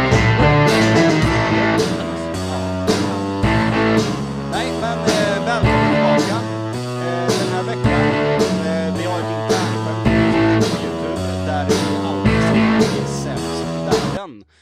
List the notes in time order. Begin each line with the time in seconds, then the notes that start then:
Already playing: C2 C3 C4
0.11 A1 A2 A3, kick, snare, crash
0.40 D2 D3 D4, kick
0.66 A1 A2 A3, snare, tambourine
0.80 snare
0.94 E2 E3 E4, snare
1.08 D#2 D#3 D#4, snare
1.22 A1 A2 E3, kick, crash
1.26 A3
1.51 A2 E3 A3
1.78 E2, snare, open hi-hat, tambourine
2.34 F#2, open hi-hat
2.87 G2, snare, open hi-hat, tambourine
3.43 A1 A2 E3 A3, kick, open hi-hat
3.72 A2 E3 A3
3.97 C#2, snare, open hi-hat, tambourine
4.52 E2, open hi-hat
4.81 E2
5.07 E2, snare, open hi-hat, tambourine
5.63 D2 D3 A3 D4, kick, open hi-hat
5.91 D3 A3 D4
6.17 A2, snare, open hi-hat, tambourine
6.73 B2, open hi-hat
7.28 B2, snare, open hi-hat, tambourine
7.84 D2 D3 A3 D4, kick, open hi-hat
8.11 D3 A3 D4
8.39 F#2, snare, open hi-hat, tambourine
8.95 A2, open hi-hat
9.22 A2
9.49 A2, snare, open hi-hat, tambourine
10.05 A1 A2 E3 A3, kick, open hi-hat
10.32 A2 E3 A3
10.60 E2, snare, open hi-hat, tambourine
11.16 F#2, open hi-hat
11.69 G2, snare, open hi-hat, tambourine
12.25 A1 A2 E3 A3, kick, open hi-hat
12.53 A2 E3 A3
12.79 C#2, snare, open hi-hat, tambourine
13.35 E2, open hi-hat
13.64 E2
13.91 C#2, snare, open hi-hat, tambourine